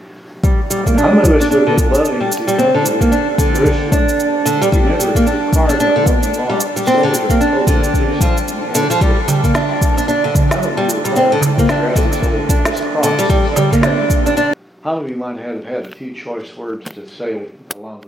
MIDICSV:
0, 0, Header, 1, 4, 480
1, 0, Start_track
1, 0, Key_signature, -2, "minor"
1, 0, Tempo, 535714
1, 394, Time_signature, 4, 2, 24, 8
1, 13023, End_track
2, 0, Start_track
2, 0, Title_t, "Nylon-string guitar"
2, 0, Program_c, 0, 24
2, 391, Note_on_c, 0, 55, 78
2, 529, Note_off_c, 0, 55, 0
2, 630, Note_on_c, 0, 55, 66
2, 761, Note_off_c, 0, 55, 0
2, 775, Note_on_c, 0, 58, 64
2, 863, Note_off_c, 0, 58, 0
2, 875, Note_on_c, 0, 62, 68
2, 1244, Note_off_c, 0, 62, 0
2, 1256, Note_on_c, 0, 62, 63
2, 1339, Note_off_c, 0, 62, 0
2, 1350, Note_on_c, 0, 62, 67
2, 1481, Note_off_c, 0, 62, 0
2, 1494, Note_on_c, 0, 50, 65
2, 1587, Note_off_c, 0, 50, 0
2, 1976, Note_on_c, 0, 55, 67
2, 2068, Note_off_c, 0, 55, 0
2, 2218, Note_on_c, 0, 55, 67
2, 2304, Note_off_c, 0, 55, 0
2, 2315, Note_on_c, 0, 60, 72
2, 2444, Note_off_c, 0, 60, 0
2, 2459, Note_on_c, 0, 50, 69
2, 2550, Note_off_c, 0, 50, 0
2, 2698, Note_on_c, 0, 58, 65
2, 2785, Note_off_c, 0, 58, 0
2, 2792, Note_on_c, 0, 62, 72
2, 2930, Note_off_c, 0, 62, 0
2, 3032, Note_on_c, 0, 50, 64
2, 3503, Note_off_c, 0, 50, 0
2, 3515, Note_on_c, 0, 62, 61
2, 3985, Note_off_c, 0, 62, 0
2, 3991, Note_on_c, 0, 50, 65
2, 4122, Note_off_c, 0, 50, 0
2, 4135, Note_on_c, 0, 55, 85
2, 4191, Note_off_c, 0, 55, 0
2, 4231, Note_on_c, 0, 55, 88
2, 4369, Note_off_c, 0, 55, 0
2, 4475, Note_on_c, 0, 55, 68
2, 4604, Note_off_c, 0, 55, 0
2, 4622, Note_on_c, 0, 58, 64
2, 4707, Note_off_c, 0, 58, 0
2, 4718, Note_on_c, 0, 62, 65
2, 5085, Note_off_c, 0, 62, 0
2, 5100, Note_on_c, 0, 62, 67
2, 5185, Note_off_c, 0, 62, 0
2, 5198, Note_on_c, 0, 62, 71
2, 5325, Note_off_c, 0, 62, 0
2, 5339, Note_on_c, 0, 50, 69
2, 5430, Note_off_c, 0, 50, 0
2, 5819, Note_on_c, 0, 55, 69
2, 5910, Note_off_c, 0, 55, 0
2, 6059, Note_on_c, 0, 55, 65
2, 6145, Note_off_c, 0, 55, 0
2, 6156, Note_on_c, 0, 60, 70
2, 6284, Note_off_c, 0, 60, 0
2, 6301, Note_on_c, 0, 50, 66
2, 6391, Note_off_c, 0, 50, 0
2, 6541, Note_on_c, 0, 58, 70
2, 6626, Note_off_c, 0, 58, 0
2, 6635, Note_on_c, 0, 62, 70
2, 6771, Note_off_c, 0, 62, 0
2, 6877, Note_on_c, 0, 50, 65
2, 7346, Note_off_c, 0, 50, 0
2, 7358, Note_on_c, 0, 53, 64
2, 7492, Note_off_c, 0, 53, 0
2, 7838, Note_on_c, 0, 50, 84
2, 7965, Note_off_c, 0, 50, 0
2, 7974, Note_on_c, 0, 53, 67
2, 8063, Note_off_c, 0, 53, 0
2, 8075, Note_on_c, 0, 55, 86
2, 8211, Note_off_c, 0, 55, 0
2, 8314, Note_on_c, 0, 55, 71
2, 8443, Note_off_c, 0, 55, 0
2, 8458, Note_on_c, 0, 58, 65
2, 8545, Note_off_c, 0, 58, 0
2, 8552, Note_on_c, 0, 62, 65
2, 8922, Note_off_c, 0, 62, 0
2, 8937, Note_on_c, 0, 62, 67
2, 9022, Note_off_c, 0, 62, 0
2, 9032, Note_on_c, 0, 62, 66
2, 9163, Note_off_c, 0, 62, 0
2, 9177, Note_on_c, 0, 50, 63
2, 9269, Note_off_c, 0, 50, 0
2, 9653, Note_on_c, 0, 55, 69
2, 9747, Note_off_c, 0, 55, 0
2, 9900, Note_on_c, 0, 55, 66
2, 9986, Note_off_c, 0, 55, 0
2, 10001, Note_on_c, 0, 60, 67
2, 10127, Note_off_c, 0, 60, 0
2, 10144, Note_on_c, 0, 50, 69
2, 10232, Note_off_c, 0, 50, 0
2, 10384, Note_on_c, 0, 58, 68
2, 10468, Note_off_c, 0, 58, 0
2, 10479, Note_on_c, 0, 62, 68
2, 10613, Note_off_c, 0, 62, 0
2, 10716, Note_on_c, 0, 50, 67
2, 11185, Note_off_c, 0, 50, 0
2, 11198, Note_on_c, 0, 62, 66
2, 11666, Note_off_c, 0, 62, 0
2, 11675, Note_on_c, 0, 50, 66
2, 11804, Note_off_c, 0, 50, 0
2, 11815, Note_on_c, 0, 55, 88
2, 11871, Note_off_c, 0, 55, 0
2, 11914, Note_on_c, 0, 55, 85
2, 12050, Note_off_c, 0, 55, 0
2, 12152, Note_on_c, 0, 55, 70
2, 12282, Note_off_c, 0, 55, 0
2, 12298, Note_on_c, 0, 58, 69
2, 12384, Note_off_c, 0, 58, 0
2, 12392, Note_on_c, 0, 62, 70
2, 12762, Note_off_c, 0, 62, 0
2, 12779, Note_on_c, 0, 62, 72
2, 12865, Note_off_c, 0, 62, 0
2, 12875, Note_on_c, 0, 62, 73
2, 13004, Note_off_c, 0, 62, 0
2, 13023, End_track
3, 0, Start_track
3, 0, Title_t, "Darbuka"
3, 8213, Note_on_c, 9, 62, 28
3, 8302, Note_off_c, 9, 62, 0
3, 8312, Note_on_c, 9, 62, 46
3, 8315, Note_on_c, 9, 64, 76
3, 8320, Note_on_c, 9, 63, 62
3, 8401, Note_off_c, 9, 62, 0
3, 8405, Note_off_c, 9, 64, 0
3, 8409, Note_off_c, 9, 63, 0
3, 8458, Note_on_c, 9, 64, 81
3, 8547, Note_off_c, 9, 64, 0
3, 8936, Note_on_c, 9, 62, 48
3, 9026, Note_off_c, 9, 62, 0
3, 9271, Note_on_c, 9, 64, 84
3, 9360, Note_off_c, 9, 64, 0
3, 9896, Note_on_c, 9, 62, 55
3, 9985, Note_off_c, 9, 62, 0
3, 10224, Note_on_c, 9, 62, 49
3, 10227, Note_on_c, 9, 64, 73
3, 10234, Note_on_c, 9, 63, 66
3, 10314, Note_off_c, 9, 62, 0
3, 10317, Note_off_c, 9, 64, 0
3, 10323, Note_off_c, 9, 63, 0
3, 10377, Note_on_c, 9, 64, 83
3, 10467, Note_off_c, 9, 64, 0
3, 10853, Note_on_c, 9, 62, 45
3, 10943, Note_off_c, 9, 62, 0
3, 12057, Note_on_c, 9, 62, 31
3, 12146, Note_off_c, 9, 62, 0
3, 12151, Note_on_c, 9, 63, 72
3, 12153, Note_on_c, 9, 64, 76
3, 12155, Note_on_c, 9, 62, 50
3, 12241, Note_off_c, 9, 63, 0
3, 12242, Note_off_c, 9, 64, 0
3, 12244, Note_off_c, 9, 62, 0
3, 12297, Note_on_c, 9, 64, 85
3, 12387, Note_off_c, 9, 64, 0
3, 12775, Note_on_c, 9, 62, 47
3, 12865, Note_off_c, 9, 62, 0
3, 13023, End_track
4, 0, Start_track
4, 0, Title_t, "Drums"
4, 390, Note_on_c, 9, 36, 100
4, 395, Note_on_c, 9, 82, 29
4, 480, Note_off_c, 9, 36, 0
4, 485, Note_off_c, 9, 82, 0
4, 633, Note_on_c, 9, 82, 65
4, 723, Note_off_c, 9, 82, 0
4, 773, Note_on_c, 9, 36, 52
4, 779, Note_on_c, 9, 82, 37
4, 863, Note_off_c, 9, 36, 0
4, 869, Note_off_c, 9, 82, 0
4, 879, Note_on_c, 9, 82, 30
4, 968, Note_off_c, 9, 82, 0
4, 1111, Note_on_c, 9, 36, 86
4, 1118, Note_on_c, 9, 82, 64
4, 1200, Note_off_c, 9, 36, 0
4, 1208, Note_off_c, 9, 82, 0
4, 1263, Note_on_c, 9, 82, 38
4, 1353, Note_off_c, 9, 82, 0
4, 1359, Note_on_c, 9, 82, 27
4, 1449, Note_off_c, 9, 82, 0
4, 1591, Note_on_c, 9, 36, 89
4, 1597, Note_on_c, 9, 82, 66
4, 1680, Note_off_c, 9, 36, 0
4, 1687, Note_off_c, 9, 82, 0
4, 1742, Note_on_c, 9, 82, 37
4, 1832, Note_off_c, 9, 82, 0
4, 1837, Note_on_c, 9, 82, 29
4, 1926, Note_off_c, 9, 82, 0
4, 2077, Note_on_c, 9, 82, 64
4, 2167, Note_off_c, 9, 82, 0
4, 2224, Note_on_c, 9, 82, 39
4, 2314, Note_off_c, 9, 82, 0
4, 2320, Note_on_c, 9, 82, 33
4, 2410, Note_off_c, 9, 82, 0
4, 2559, Note_on_c, 9, 82, 66
4, 2649, Note_off_c, 9, 82, 0
4, 2695, Note_on_c, 9, 36, 53
4, 2701, Note_on_c, 9, 82, 40
4, 2784, Note_off_c, 9, 36, 0
4, 2791, Note_off_c, 9, 82, 0
4, 2799, Note_on_c, 9, 82, 30
4, 2888, Note_off_c, 9, 82, 0
4, 3031, Note_on_c, 9, 36, 103
4, 3038, Note_on_c, 9, 82, 71
4, 3121, Note_off_c, 9, 36, 0
4, 3128, Note_off_c, 9, 82, 0
4, 3182, Note_on_c, 9, 82, 40
4, 3271, Note_off_c, 9, 82, 0
4, 3272, Note_on_c, 9, 36, 52
4, 3278, Note_on_c, 9, 82, 27
4, 3361, Note_off_c, 9, 36, 0
4, 3368, Note_off_c, 9, 82, 0
4, 3512, Note_on_c, 9, 36, 88
4, 3517, Note_on_c, 9, 82, 69
4, 3602, Note_off_c, 9, 36, 0
4, 3607, Note_off_c, 9, 82, 0
4, 3662, Note_on_c, 9, 82, 39
4, 3752, Note_off_c, 9, 82, 0
4, 3760, Note_on_c, 9, 82, 29
4, 3850, Note_off_c, 9, 82, 0
4, 3998, Note_on_c, 9, 82, 69
4, 4087, Note_off_c, 9, 82, 0
4, 4143, Note_on_c, 9, 82, 41
4, 4232, Note_off_c, 9, 82, 0
4, 4232, Note_on_c, 9, 36, 111
4, 4241, Note_on_c, 9, 82, 31
4, 4322, Note_off_c, 9, 36, 0
4, 4331, Note_off_c, 9, 82, 0
4, 4482, Note_on_c, 9, 82, 70
4, 4572, Note_off_c, 9, 82, 0
4, 4615, Note_on_c, 9, 36, 56
4, 4626, Note_on_c, 9, 82, 42
4, 4705, Note_off_c, 9, 36, 0
4, 4715, Note_off_c, 9, 82, 0
4, 4721, Note_on_c, 9, 82, 32
4, 4811, Note_off_c, 9, 82, 0
4, 4951, Note_on_c, 9, 36, 96
4, 4958, Note_on_c, 9, 82, 70
4, 5041, Note_off_c, 9, 36, 0
4, 5048, Note_off_c, 9, 82, 0
4, 5101, Note_on_c, 9, 82, 40
4, 5191, Note_off_c, 9, 82, 0
4, 5196, Note_on_c, 9, 82, 30
4, 5286, Note_off_c, 9, 82, 0
4, 5431, Note_on_c, 9, 36, 101
4, 5438, Note_on_c, 9, 82, 67
4, 5521, Note_off_c, 9, 36, 0
4, 5528, Note_off_c, 9, 82, 0
4, 5581, Note_on_c, 9, 82, 40
4, 5671, Note_off_c, 9, 82, 0
4, 5678, Note_on_c, 9, 82, 30
4, 5767, Note_off_c, 9, 82, 0
4, 5917, Note_on_c, 9, 82, 73
4, 6006, Note_off_c, 9, 82, 0
4, 6063, Note_on_c, 9, 82, 40
4, 6153, Note_off_c, 9, 82, 0
4, 6159, Note_on_c, 9, 82, 31
4, 6248, Note_off_c, 9, 82, 0
4, 6398, Note_on_c, 9, 82, 68
4, 6488, Note_off_c, 9, 82, 0
4, 6537, Note_on_c, 9, 36, 54
4, 6542, Note_on_c, 9, 82, 41
4, 6626, Note_off_c, 9, 36, 0
4, 6631, Note_off_c, 9, 82, 0
4, 6640, Note_on_c, 9, 82, 31
4, 6730, Note_off_c, 9, 82, 0
4, 6873, Note_on_c, 9, 36, 104
4, 6877, Note_on_c, 9, 82, 66
4, 6962, Note_off_c, 9, 36, 0
4, 6967, Note_off_c, 9, 82, 0
4, 7022, Note_on_c, 9, 82, 39
4, 7112, Note_off_c, 9, 82, 0
4, 7113, Note_on_c, 9, 36, 56
4, 7120, Note_on_c, 9, 82, 29
4, 7202, Note_off_c, 9, 36, 0
4, 7210, Note_off_c, 9, 82, 0
4, 7353, Note_on_c, 9, 36, 95
4, 7359, Note_on_c, 9, 82, 71
4, 7442, Note_off_c, 9, 36, 0
4, 7448, Note_off_c, 9, 82, 0
4, 7503, Note_on_c, 9, 82, 37
4, 7592, Note_off_c, 9, 82, 0
4, 7598, Note_on_c, 9, 82, 30
4, 7688, Note_off_c, 9, 82, 0
4, 7837, Note_on_c, 9, 82, 70
4, 7927, Note_off_c, 9, 82, 0
4, 7983, Note_on_c, 9, 82, 42
4, 8072, Note_off_c, 9, 82, 0
4, 8074, Note_on_c, 9, 36, 113
4, 8079, Note_on_c, 9, 82, 29
4, 8163, Note_off_c, 9, 36, 0
4, 8168, Note_off_c, 9, 82, 0
4, 8318, Note_on_c, 9, 82, 62
4, 8408, Note_off_c, 9, 82, 0
4, 8458, Note_on_c, 9, 36, 53
4, 8461, Note_on_c, 9, 82, 37
4, 8547, Note_off_c, 9, 36, 0
4, 8551, Note_off_c, 9, 82, 0
4, 8556, Note_on_c, 9, 38, 63
4, 8560, Note_on_c, 9, 82, 28
4, 8645, Note_off_c, 9, 38, 0
4, 8650, Note_off_c, 9, 82, 0
4, 8794, Note_on_c, 9, 36, 96
4, 8799, Note_on_c, 9, 82, 69
4, 8883, Note_off_c, 9, 36, 0
4, 8889, Note_off_c, 9, 82, 0
4, 8943, Note_on_c, 9, 82, 39
4, 9032, Note_off_c, 9, 82, 0
4, 9040, Note_on_c, 9, 82, 29
4, 9130, Note_off_c, 9, 82, 0
4, 9273, Note_on_c, 9, 36, 92
4, 9279, Note_on_c, 9, 82, 66
4, 9363, Note_off_c, 9, 36, 0
4, 9368, Note_off_c, 9, 82, 0
4, 9419, Note_on_c, 9, 38, 62
4, 9423, Note_on_c, 9, 82, 39
4, 9508, Note_off_c, 9, 38, 0
4, 9513, Note_off_c, 9, 82, 0
4, 9521, Note_on_c, 9, 82, 29
4, 9611, Note_off_c, 9, 82, 0
4, 9760, Note_on_c, 9, 82, 68
4, 9850, Note_off_c, 9, 82, 0
4, 9902, Note_on_c, 9, 82, 41
4, 9992, Note_off_c, 9, 82, 0
4, 9999, Note_on_c, 9, 82, 29
4, 10089, Note_off_c, 9, 82, 0
4, 10238, Note_on_c, 9, 82, 65
4, 10328, Note_off_c, 9, 82, 0
4, 10377, Note_on_c, 9, 36, 52
4, 10384, Note_on_c, 9, 82, 38
4, 10466, Note_off_c, 9, 36, 0
4, 10473, Note_off_c, 9, 82, 0
4, 10475, Note_on_c, 9, 38, 68
4, 10479, Note_on_c, 9, 82, 28
4, 10564, Note_off_c, 9, 38, 0
4, 10569, Note_off_c, 9, 82, 0
4, 10713, Note_on_c, 9, 36, 92
4, 10719, Note_on_c, 9, 82, 64
4, 10802, Note_off_c, 9, 36, 0
4, 10809, Note_off_c, 9, 82, 0
4, 10863, Note_on_c, 9, 82, 38
4, 10953, Note_off_c, 9, 82, 0
4, 10953, Note_on_c, 9, 36, 54
4, 10960, Note_on_c, 9, 82, 26
4, 11043, Note_off_c, 9, 36, 0
4, 11049, Note_off_c, 9, 82, 0
4, 11192, Note_on_c, 9, 36, 92
4, 11198, Note_on_c, 9, 82, 68
4, 11282, Note_off_c, 9, 36, 0
4, 11288, Note_off_c, 9, 82, 0
4, 11338, Note_on_c, 9, 38, 69
4, 11343, Note_on_c, 9, 82, 38
4, 11428, Note_off_c, 9, 38, 0
4, 11432, Note_off_c, 9, 82, 0
4, 11438, Note_on_c, 9, 82, 29
4, 11528, Note_off_c, 9, 82, 0
4, 11678, Note_on_c, 9, 82, 70
4, 11767, Note_off_c, 9, 82, 0
4, 11820, Note_on_c, 9, 82, 40
4, 11910, Note_off_c, 9, 82, 0
4, 11913, Note_on_c, 9, 36, 103
4, 11916, Note_on_c, 9, 82, 30
4, 12002, Note_off_c, 9, 36, 0
4, 12006, Note_off_c, 9, 82, 0
4, 12155, Note_on_c, 9, 82, 64
4, 12245, Note_off_c, 9, 82, 0
4, 12296, Note_on_c, 9, 36, 52
4, 12302, Note_on_c, 9, 82, 41
4, 12385, Note_off_c, 9, 36, 0
4, 12391, Note_off_c, 9, 82, 0
4, 12393, Note_on_c, 9, 38, 75
4, 12397, Note_on_c, 9, 82, 31
4, 12482, Note_off_c, 9, 38, 0
4, 12487, Note_off_c, 9, 82, 0
4, 12633, Note_on_c, 9, 36, 88
4, 12636, Note_on_c, 9, 82, 65
4, 12722, Note_off_c, 9, 36, 0
4, 12726, Note_off_c, 9, 82, 0
4, 12780, Note_on_c, 9, 82, 38
4, 12870, Note_off_c, 9, 82, 0
4, 12877, Note_on_c, 9, 82, 27
4, 12966, Note_off_c, 9, 82, 0
4, 13023, End_track
0, 0, End_of_file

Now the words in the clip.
how many of us would have been loving to come to the Jerusalem? And if you remember, it was required by Roman law. If a soldier told you to do something, you had to do it. And how many of you would love to just grab this old this cross and start carrying it? How many of you might have had a few choice words to say along the